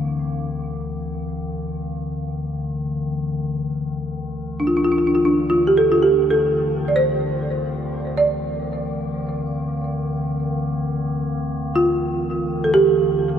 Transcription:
0.00 3.68 D2 medium
0.00 1.21 D4 medium
3.69 13.39 D2 medium
4.60 4.67 D4 medium
4.67 4.75 F4 medium
4.77 4.83 D4 medium
4.85 4.91 F4 medium
4.92 4.99 D4 soft
4.98 5.06 F4 medium
5.07 5.15 D4 medium
5.15 5.23 F4 medium
5.25 5.51 D4 medium
5.50 5.66 F4 medium
5.67 5.79 G4 medium
5.77 5.89 A4 medium
5.92 6.03 F4 medium
6.02 6.30 G4 medium
6.30 6.89 A4 medium
6.88 6.94 D5 medium
6.96 8.22 C5 medium
8.17 10.36 D5 medium
11.76 12.67 F4 medium
12.64 12.71 A4 medium
12.74 13.39 G4 medium

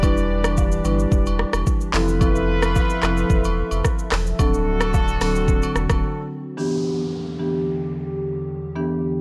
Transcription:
0.00 0.81 E1 loud
0.00 1.90 E3 medium
0.00 0.53 G3 medium
0.00 1.90 D4 medium
0.00 0.53 D4 medium
0.00 0.53 E4 medium
0.00 1.63 G4 medium
0.00 1.90 G4 medium
0.00 1.63 B4 medium
0.00 0.53 B4 loud
0.00 1.63 D5 loud
0.00 kick loud
0.00 high agogo loud
0.00 shaker medium
0.17 shaker medium
0.44 cross-stick loud
0.44 high agogo medium
0.44 shaker medium
0.57 kick loud
0.57 low woodblock medium
0.57 shaker medium
0.72 shaker medium
0.85 1.06 G1 loud
0.85 1.01 G3 medium
0.85 1.01 D4 medium
0.85 1.01 E4 medium
0.85 1.01 B4 medium
0.85 high agogo medium
0.85 shaker medium
0.99 shaker medium
1.12 1.45 E1 loud
1.12 kick loud
1.12 shaker medium
1.26 high agogo medium
1.26 shaker medium
1.39 cross-stick loud
1.53 1.64 E1 medium
1.53 cross-stick loud
1.53 high agogo medium
1.53 shaker medium
1.67 kick loud
1.67 shaker medium
1.81 shaker medium
1.94 2.80 F1 loud
1.94 2.19 F3 loud
1.94 4.37 F3 medium
1.94 4.08 B3 medium
1.94 2.19 C4 medium
1.94 2.19 E4 medium
1.94 4.08 F4 medium
1.94 4.37 A4 medium
1.94 2.19 A4 loud
1.94 4.08 B4 loud
1.94 4.37 E5 medium
1.94 clap loud
1.94 open hi-hat medium
1.94 shaker medium
2.08 shaker medium
2.21 2.71 F3 medium
2.21 2.71 C4 medium
2.21 2.71 E4 medium
2.21 2.72 A4 loud
2.21 kick loud
2.21 high agogo loud
2.21 shaker medium
2.36 shaker medium
2.62 cross-stick loud
2.62 high agogo medium
2.62 shaker medium
2.75 kick loud
2.75 low woodblock medium
2.75 shaker medium
2.90 shaker medium
3.03 3.25 F1 medium
3.03 3.19 F3 medium
3.03 3.19 C4 medium
3.03 3.19 E4 medium
3.03 3.19 A4 medium
3.03 cross-stick loud
3.03 clap medium
3.03 high agogo medium
3.03 shaker medium
3.17 shaker medium
3.30 3.63 E1 loud
3.30 kick loud
3.30 shaker medium
3.44 high agogo medium
3.44 shaker medium
3.71 3.82 F1 medium
3.71 high agogo medium
3.71 shaker medium
3.85 kick loud
3.85 cross-stick loud
3.85 shaker medium
3.99 shaker medium
4.12 4.34 E1 medium
4.12 cross-stick loud
4.12 clap medium
4.12 open hi-hat medium
4.12 shaker medium
4.26 shaker medium
4.39 5.17 D1 loud
4.39 6.55 D3 medium
4.39 4.89 F#3 medium
4.39 4.90 C4 medium
4.39 6.55 C4 medium
4.39 4.90 D4 medium
4.39 6.26 D4 medium
4.39 6.55 F#4 medium
4.39 6.26 F#4 medium
4.39 6.27 A4 loud
4.39 4.90 A4 loud
4.39 kick loud
4.39 high agogo loud
4.39 shaker medium
4.54 shaker medium
4.81 cross-stick loud
4.81 high agogo medium
4.81 shaker medium
4.94 kick loud
4.94 low woodblock medium
4.94 shaker medium
5.08 shaker medium
5.21 5.64 D1 medium
5.21 5.37 F#3 medium
5.21 5.37 C4 medium
5.21 5.37 D4 medium
5.21 5.37 A4 medium
5.21 cross-stick medium
5.21 open hi-hat medium
5.21 high agogo medium
5.21 shaker medium
5.35 shaker medium
5.48 kick loud
5.48 shaker medium
5.62 high agogo medium
5.62 shaker medium
5.76 5.87 E1 loud
5.76 cross-stick loud
5.76 shaker medium
5.90 6.03 D1 loud
5.90 kick loud
5.90 cross-stick loud
5.90 high agogo medium
5.90 shaker medium
6.57 9.20 E2 medium
6.57 9.20 D3 medium
6.57 7.08 E3 medium
6.57 7.08 B3 medium
6.57 7.08 D4 medium
6.57 9.20 G4 medium
6.57 7.08 G4 medium
6.57 downlifter medium
7.39 7.55 E3 medium
7.39 7.55 B3 medium
7.39 7.56 D4 medium
7.39 7.56 G4 medium
8.75 9.20 E3 medium
8.75 9.20 B3 medium
8.75 9.20 D4 medium
8.75 9.20 G4 medium

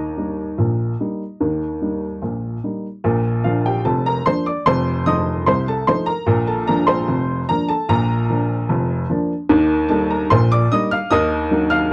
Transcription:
0.00 0.59 D#2 medium
0.00 0.59 D#3 medium
0.00 2.57 D#5 medium
0.00 2.57 A#5 medium
0.00 2.61 D#6 medium
0.17 0.39 G3 soft
0.17 0.39 A#3 soft
0.17 0.40 D#4 medium
0.58 0.92 A#1 medium
0.58 0.92 A#2 medium
1.00 1.22 G3 soft
1.00 1.22 A#3 soft
1.00 1.22 D#4 medium
1.40 1.75 D#2 medium
1.40 1.74 D#3 medium
1.82 2.03 G3 medium
1.82 2.03 A#3 soft
1.82 2.04 D#4 soft
2.22 2.56 A#1 medium
2.22 2.56 A#2 medium
2.64 2.85 G3 soft
2.64 2.86 A#3 soft
2.64 2.86 D#4 soft
3.04 3.38 A#1 medium
3.04 3.38 A#2 loud
3.44 3.66 F3 medium
3.44 3.67 A#3 medium
3.44 3.67 D4 medium
3.44 3.63 F4 medium
3.44 3.64 F5 medium
3.66 3.84 G4 medium
3.66 3.85 G5 medium
3.85 4.19 F1 medium
3.85 4.19 F2 medium
3.85 4.03 A4 medium
3.85 4.04 A5 medium
4.06 4.24 A#4 medium
4.06 4.25 A#5 loud
4.26 4.48 F3 medium
4.26 4.48 A#3 medium
4.26 4.48 D4 medium
4.26 4.44 C5 medium
4.26 4.45 C6 loud
4.46 4.65 D5 medium
4.46 4.65 D6 medium
4.66 4.99 F1 medium
4.66 4.99 F2 loud
4.66 5.03 C5 medium
4.66 5.05 C6 loud
5.06 5.28 F3 medium
5.06 5.28 A3 medium
5.06 5.29 D#4 medium
5.06 5.43 D#5 medium
5.06 5.46 D#6 loud
5.46 5.81 C2 medium
5.46 5.80 C3 medium
5.46 5.65 C5 medium
5.46 5.66 C6 medium
5.68 5.86 A4 medium
5.68 5.87 A5 loud
5.87 6.09 F3 medium
5.87 6.09 A3 medium
5.87 6.10 D#4 medium
5.87 6.06 C5 medium
5.87 6.07 C6 loud
6.06 6.44 A#4 medium
6.06 6.46 A#5 loud
6.26 6.61 A#1 medium
6.26 6.60 A#2 loud
6.47 6.66 A4 medium
6.47 6.67 A5 medium
6.67 6.90 F3 medium
6.67 6.90 A#3 medium
6.67 6.90 D4 medium
6.67 6.86 A#4 medium
6.67 6.87 A#5 loud
6.87 7.44 C5 medium
6.87 7.47 C6 loud
7.08 7.42 F1 medium
7.08 7.42 F2 medium
7.49 7.71 F3 medium
7.49 7.71 A#3 medium
7.49 7.72 D4 medium
7.49 7.68 A#4 medium
7.49 7.68 A#5 loud
7.69 7.87 A4 medium
7.69 7.88 A5 loud
7.89 8.23 A#1 loud
7.89 8.23 A#2 loud
7.89 9.06 A#4 medium
7.89 9.10 A#5 loud
8.30 8.52 F3 medium
8.30 8.51 A#3 medium
8.30 8.52 D4 medium
8.69 9.03 F1 medium
8.69 9.03 F2 medium
9.10 9.32 F3 medium
9.10 9.32 A#3 medium
9.10 9.32 D4 medium
9.49 9.84 D#2 loud
9.49 9.84 D#3 loud
9.89 10.12 G3 medium
9.89 10.12 A#3 medium
9.89 10.12 D#4 medium
9.89 10.09 A4 medium
9.89 10.09 A5 loud
10.10 10.29 A#4 medium
10.10 10.30 A#5 medium
10.30 10.65 A#1 medium
10.30 10.65 A#2 loud
10.30 10.50 C5 medium
10.30 10.50 C6 loud
10.52 10.70 D5 medium
10.52 10.71 D6 loud
10.72 10.94 G3 medium
10.72 10.94 A#3 medium
10.72 10.94 D#4 medium
10.72 10.90 D#5 medium
10.72 10.91 D#6 loud
10.91 11.10 F5 medium
10.91 11.11 F6 loud
11.10 11.46 D#2 loud
11.10 11.45 D#3 loud
11.10 11.68 D#5 loud
11.10 11.71 D#6 loud
11.51 11.73 F#3 medium
11.51 11.73 A#3 medium
11.51 11.74 D#4 medium
11.70 11.93 F5 loud
11.70 11.93 F6 loud

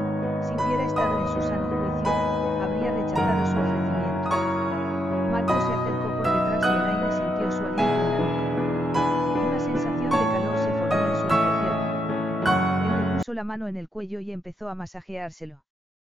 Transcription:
0.00 3.22 G#1 medium
0.00 3.21 G#2 medium
0.00 0.60 D#3 soft
0.00 0.23 B3 soft
0.00 0.23 D#4 medium
0.00 0.56 C#5 medium
0.00 0.98 D#5 medium
0.00 0.58 B5 medium
0.00 0.60 C#6 medium
0.00 0.96 D#6 loud
0.23 0.57 B3 medium
0.23 0.57 D#4 medium
0.58 0.94 D#3 soft
0.58 0.94 B3 soft
0.58 0.94 D#4 soft
0.58 0.95 B4 medium
0.58 0.96 B5 medium
0.96 1.34 D#2 medium
0.96 2.04 D#5 medium
0.96 2.03 B5 medium
0.96 2.07 D#6 loud
1.35 1.68 B3 soft
1.35 1.68 D#4 medium
1.71 2.04 D#3 medium
1.71 2.04 B3 medium
1.71 2.04 D#4 medium
2.05 2.40 D#3 medium
2.05 2.40 B3 medium
2.05 2.41 D#4 medium
2.05 3.14 B4 medium
2.05 3.14 G#5 medium
2.05 3.18 B5 loud
2.44 2.78 B3 soft
2.44 2.78 D#4 medium
2.81 3.15 D#3 medium
2.81 3.15 B3 medium
2.81 3.15 D#4 medium
3.15 3.54 F#1 medium
3.15 3.54 F#2 medium
3.15 4.22 A#4 medium
3.15 4.22 F#5 medium
3.15 4.25 A#5 loud
3.56 3.91 C#4 medium
3.56 3.91 E4 medium
3.93 4.29 F#3 medium
3.93 4.29 C#4 medium
3.93 4.30 E4 medium
4.26 4.33 D#6 medium
4.31 4.69 F#3 medium
4.31 4.69 C#4 medium
4.31 4.69 E4 medium
4.31 5.45 C#5 medium
4.31 5.45 A#5 medium
4.31 5.49 C#6 loud
4.71 5.07 C#4 medium
4.71 5.07 E4 medium
5.11 5.46 F#3 soft
5.11 5.46 C#4 soft
5.11 5.46 E4 medium
5.48 5.86 B2 medium
5.48 6.22 D#5 medium
5.48 6.21 B5 medium
5.48 6.25 D#6 loud
5.87 6.22 B3 medium
5.87 6.22 D#4 medium
6.24 6.60 F#3 medium
6.24 6.60 B3 medium
6.24 6.61 D#4 medium
6.24 6.61 E5 medium
6.24 6.63 E6 loud
6.63 6.99 F#3 medium
6.63 6.99 B3 medium
6.63 6.99 D#4 medium
6.63 7.75 F#5 medium
6.63 7.75 D#6 medium
6.63 7.78 F#6 loud
7.02 7.36 B3 medium
7.02 7.37 D#4 medium
7.41 7.75 F#3 medium
7.41 7.75 B3 medium
7.41 7.75 D#4 medium
7.78 8.16 E1 medium
7.78 8.16 E2 medium
7.78 8.91 G#4 medium
7.78 8.91 E5 medium
7.78 8.94 G#5 loud
8.19 8.53 B3 medium
8.19 8.53 D4 medium
8.57 8.92 E3 medium
8.57 8.92 B3 medium
8.57 8.92 D4 medium
8.94 9.31 E3 medium
8.94 9.31 B3 medium
8.94 9.31 D4 medium
8.94 10.09 B4 medium
8.94 10.09 G#5 medium
8.94 10.12 B5 loud
9.35 9.70 B3 medium
9.35 9.70 D4 medium
9.74 10.09 E3 medium
9.74 10.09 B3 medium
9.74 10.10 D4 medium
10.11 10.51 A2 medium
10.11 10.88 C#5 medium
10.11 10.88 A5 medium
10.11 10.91 C#6 loud
10.52 10.88 A3 medium
10.52 10.88 C#4 medium
10.91 11.28 E3 medium
10.91 11.28 A3 medium
10.91 11.28 C#4 medium
10.91 11.28 D#5 medium
10.91 11.31 D#6 loud
11.29 11.66 E3 medium
11.29 11.67 A3 medium
11.29 11.67 C#4 medium
11.29 12.44 E5 medium
11.29 12.44 C#6 medium
11.29 12.47 E6 loud
11.70 12.05 A3 medium
11.70 12.05 C#4 medium
12.09 12.44 E3 medium
12.09 12.44 A3 medium
12.09 12.44 C#4 medium
12.42 12.84 F#2 medium
12.42 13.23 F#6 loud
12.46 12.86 F#1 medium
12.46 13.23 F#5 loud
12.46 13.23 C#6 medium
12.89 13.23 A3 medium
12.89 13.23 C#4 medium

